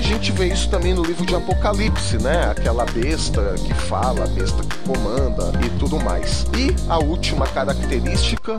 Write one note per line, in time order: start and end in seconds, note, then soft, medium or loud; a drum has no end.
0.00 3.30 A#3 medium
0.00 3.30 D4 medium
0.00 0.29 F4 medium
0.00 1.49 F4 medium
0.00 2.24 G4 medium
0.00 3.30 G4 medium
0.00 2.25 F5 medium
0.00 4.34 A#5 medium
0.04 0.38 G2 medium
0.04 0.12 D4 loud
0.04 0.12 F4 medium
0.04 0.12 G4 medium
0.04 0.12 A#4 loud
0.04 kick loud
0.04 tambourine soft
0.13 0.35 D5 loud
0.13 clap loud
0.13 tambourine medium
0.27 tambourine soft
0.36 1.02 A#1 medium
0.36 finger snap soft
0.36 open hi-hat loud
0.36 tambourine loud
0.36 high conga medium
0.51 0.58 D4 medium
0.51 0.58 F4 medium
0.51 0.58 G4 medium
0.51 0.63 D5 medium
0.51 0.58 D5 medium
0.51 closed hi-hat medium
0.59 closed hi-hat medium
0.59 tambourine medium
0.73 0.86 C5 medium
0.73 closed hi-hat soft
0.73 tambourine soft
0.82 0.94 D4 medium
0.82 0.94 F4 medium
0.82 0.94 G4 medium
0.82 0.94 A#4 medium
0.82 kick loud
0.82 open hi-hat loud
0.82 tambourine medium
0.96 closed hi-hat medium
0.96 tambourine soft
1.05 clap loud
1.05 tambourine medium
1.19 closed hi-hat soft
1.19 tambourine soft
1.19 high conga medium
1.28 1.39 G1 loud
1.28 1.39 D4 medium
1.28 1.39 F4 medium
1.28 1.39 G4 medium
1.28 1.39 A#4 medium
1.28 finger snap medium
1.28 open hi-hat loud
1.28 tambourine loud
1.42 tambourine soft
1.51 1.89 G1 medium
1.51 4.72 D#3 medium
1.51 6.74 D#4 medium
1.51 1.81 D5 loud
1.51 kick loud
1.51 closed hi-hat medium
1.51 tambourine medium
1.65 tambourine soft
1.74 open hi-hat loud
1.74 tambourine loud
1.88 2.21 G2 medium
1.88 1.95 D4 medium
1.88 1.95 D#4 medium
1.88 1.95 A#4 medium
1.88 1.95 C5 loud
1.88 kick loud
1.88 tambourine soft
1.88 high conga medium
1.96 2.19 D5 loud
1.96 clap loud
1.96 tambourine medium
2.11 kick medium
2.11 tambourine soft
2.19 2.51 A#1 medium
2.19 open hi-hat medium
2.19 tambourine medium
2.19 high conga medium
2.34 2.47 D4 medium
2.34 2.47 D#4 medium
2.34 2.47 A#4 medium
2.34 2.47 C5 medium
2.34 2.46 D5 medium
2.34 closed hi-hat medium
2.34 tambourine soft
2.42 closed hi-hat medium
2.42 tambourine medium
2.56 2.63 F1 medium
2.56 2.69 C5 medium
2.56 closed hi-hat soft
2.56 tambourine soft
2.65 2.76 D2 loud
2.65 kick loud
2.65 open hi-hat loud
2.65 tambourine loud
2.79 3.13 D1 medium
2.79 2.87 D4 medium
2.79 2.87 D#4 medium
2.79 2.87 A#4 medium
2.79 2.87 D#5 medium
2.79 closed hi-hat medium
2.79 tambourine soft
2.88 clap loud
2.88 tambourine medium
3.02 finger snap soft
3.02 kick medium
3.02 closed hi-hat soft
3.02 tambourine soft
3.10 3.22 G1 medium
3.10 open hi-hat loud
3.10 tambourine medium
3.25 3.32 G1 medium
3.25 tambourine soft
3.34 3.72 F1 medium
3.34 6.74 G#3 medium
3.34 6.74 C4 medium
3.34 7.62 F4 medium
3.34 8.39 G4 medium
3.34 3.64 C5 medium
3.34 kick loud
3.34 closed hi-hat medium
3.34 tambourine medium
3.48 tambourine soft
3.57 open hi-hat loud
3.57 tambourine medium
3.71 4.04 F2 medium
3.71 3.78 D#4 medium
3.71 3.78 F4 medium
3.71 3.78 G#4 medium
3.71 3.78 C5 loud
3.71 kick loud
3.75 6.78 D#5 medium
3.80 4.02 C5 medium
3.80 clap loud
3.80 tambourine medium
3.95 tambourine soft
4.03 4.68 G#1 medium
4.03 finger snap soft
4.03 open hi-hat loud
4.03 tambourine loud
4.03 high conga medium
4.17 4.24 D#4 medium
4.17 4.24 F4 medium
4.17 4.24 G#4 medium
4.17 4.29 C5 medium
4.17 4.24 D#5 medium
4.17 closed hi-hat medium
4.26 closed hi-hat medium
4.26 tambourine medium
4.39 4.52 A#4 medium
4.39 closed hi-hat soft
4.39 tambourine soft
4.49 4.60 D#4 medium
4.49 4.60 F4 medium
4.49 4.60 G#4 medium
4.49 4.60 C5 medium
4.49 kick loud
4.49 open hi-hat loud
4.49 tambourine medium
4.62 closed hi-hat medium
4.62 tambourine soft
4.71 clap loud
4.71 tambourine medium
4.86 closed hi-hat soft
4.86 tambourine soft
4.86 high conga medium
4.94 5.05 F1 loud
4.94 5.06 D#4 medium
4.94 5.06 F4 medium
4.94 5.06 G#4 medium
4.94 5.06 C5 loud
4.94 finger snap medium
4.94 open hi-hat loud
4.94 tambourine loud
5.09 tambourine soft
5.17 5.56 F1 medium
5.17 5.48 D#5 loud
5.17 kick loud
5.17 closed hi-hat medium
5.17 tambourine soft
5.32 tambourine soft
5.40 open hi-hat loud
5.40 tambourine medium
5.54 5.88 F2 medium
5.54 5.61 D#4 medium
5.54 5.61 F4 medium
5.54 5.61 G#4 medium
5.54 5.61 C5 loud
5.54 kick loud
5.54 tambourine soft
5.54 high conga medium
5.63 5.85 D#5 loud
5.63 clap loud
5.63 tambourine medium
5.77 kick medium
5.77 tambourine soft
5.85 6.18 G#1 medium
5.85 open hi-hat loud
5.85 tambourine medium
5.85 high conga medium
6.00 6.13 D#4 medium
6.00 6.13 F4 medium
6.00 6.13 G#4 medium
6.00 6.13 C5 medium
6.00 6.13 D#5 medium
6.00 closed hi-hat medium
6.00 tambourine soft
6.09 closed hi-hat medium
6.09 tambourine medium
6.23 6.30 D#1 medium
6.23 6.35 D5 medium
6.23 closed hi-hat soft
6.23 tambourine soft
6.32 6.42 C2 loud
6.32 kick loud
6.32 open hi-hat loud
6.32 tambourine medium
6.46 6.79 C2 medium
6.46 closed hi-hat medium
6.46 tambourine soft
6.55 clap loud
6.55 tambourine medium
6.69 finger snap soft
6.69 kick medium
6.69 closed hi-hat medium
6.69 tambourine soft
6.77 6.96 G1 medium
6.77 8.39 A#3 medium
6.77 8.39 D4 medium
6.77 8.39 F4 medium
6.77 8.39 G4 loud
6.77 open hi-hat loud
6.77 tambourine medium
6.92 tambourine soft
6.99 7.39 G1 medium
6.99 7.31 D5 loud
6.99 8.39 A#5 loud
6.99 kick loud
6.99 closed hi-hat medium
7.10 8.39 F5 medium
7.15 tambourine soft
7.23 open hi-hat loud
7.23 tambourine medium
7.37 7.70 G2 medium
7.37 7.45 D4 loud
7.37 7.45 F4 medium
7.37 7.45 G4 medium
7.37 7.44 A#4 loud
7.37 kick loud
7.37 tambourine soft
7.46 7.68 D5 loud
7.46 clap loud
7.46 tambourine medium
7.59 tambourine soft
7.69 8.34 A#1 medium
7.69 open hi-hat loud
7.69 tambourine medium
7.69 high conga medium
7.83 7.90 D4 medium
7.83 7.90 F4 medium
7.83 7.90 G4 medium
7.83 7.96 D5 medium
7.83 7.90 D5 medium
7.83 closed hi-hat medium
7.83 tambourine soft
7.92 closed hi-hat medium
7.92 tambourine medium
8.06 8.19 C5 medium
8.06 closed hi-hat soft
8.06 tambourine soft
8.15 8.26 D4 medium
8.15 8.26 F4 medium
8.15 8.26 G4 medium
8.15 8.26 A#4 medium
8.15 kick loud
8.15 open hi-hat loud
8.15 tambourine medium
8.29 closed hi-hat medium
8.29 tambourine soft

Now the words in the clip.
gente vê isso também no livro de Apocalipse, né? Aquela besta que fala, a besta que comanda e tudo mais. E a última característica